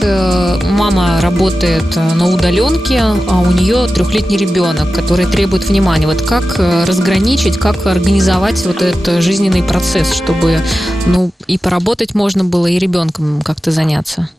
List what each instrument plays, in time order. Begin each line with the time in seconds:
Already playing: synth texture D5
0.01 analog synth bass A1, kalimba A3, kick, shaker
0.18 shaker
0.31 shaker
0.47 analog synth bass A1, shaker
0.61 kalimba A4, kick, shaker
0.77 kalimba E4, shaker
0.90 analog synth bass A1, shaker
1.06 kalimba B3, shaker
1.20 kalimba G3, kick, shaker
1.36 analog synth bass A1, kalimba E4, shaker
1.50 shaker
1.66 kalimba A3, shaker
1.79 analog synth bass E2, kalimba A3, kick, shaker
1.96 shaker
2.09 shaker
2.26 shaker
2.39 analog synth bass B1, kalimba A4, kick, shaker
2.55 kalimba E4, shaker
2.69 shaker
2.85 analog synth bass B1, kalimba B3, shaker
2.98 kalimba G3, kick, shaker
3.15 kalimba E4, shaker
3.28 analog synth bass B1, shaker
3.45 kalimba A3, shaker
3.58 kalimba A3, kick, shaker
3.74 analog synth bass B1, shaker
3.88 shaker
4.04 shaker
4.17 analog synth bass F1, kalimba A4, kick, shaker
4.34 kalimba E4, shaker
4.48 shaker
4.64 kalimba B3, shaker
4.77 analog synth bass A1, kalimba G3, kick, shaker
4.93 kalimba E4, shaker
5.07 shaker
5.23 analog synth bass A1, kalimba A3, shaker
5.36 kalimba A3, kick, shaker
5.53 shaker
5.66 analog synth bass A1, shaker
5.83 shaker
5.96 kalimba A4, kick, shaker
6.12 analog synth bass A1, kalimba E4, shaker
6.26 shaker
6.42 kalimba B3, shaker
6.55 analog synth bass E2, kalimba G3, kick, shaker
6.71 kalimba E4, shaker
6.85 shaker
7.01 kalimba A3, shaker
7.14 analog synth bass D2, kalimba A3, kick, shaker
7.31 shaker
7.44 shaker
7.61 analog synth bass D2, shaker
7.74 kalimba A4, kick, shaker
7.90 kalimba E4, shaker
8.04 analog synth bass D2, shaker
8.20 kalimba B3, shaker
8.33 kalimba G3, kick, shaker
8.49 analog synth bass D2, kalimba E4, shaker
8.63 shaker
8.79 kalimba G4, shaker
8.93 analog synth bass D1, kalimba E3, kick, shaker
9.09 shaker
9.23 shaker
9.39 shaker
9.52 analog synth bass A1, kalimba A3, cello C4, synth texture E5, kick, shaker
9.69 shaker
9.82 shaker
9.98 analog synth bass A1, shaker
10.11 kalimba A4, kick, cross-stick, shaker
10.28 kalimba E4, shaker
10.41 analog synth bass A1, shaker
10.57 kalimba B3, shaker
10.71 kalimba G3, cello A3, kick, shaker
10.87 analog synth bass A1, kalimba E4, shaker
11.01 shaker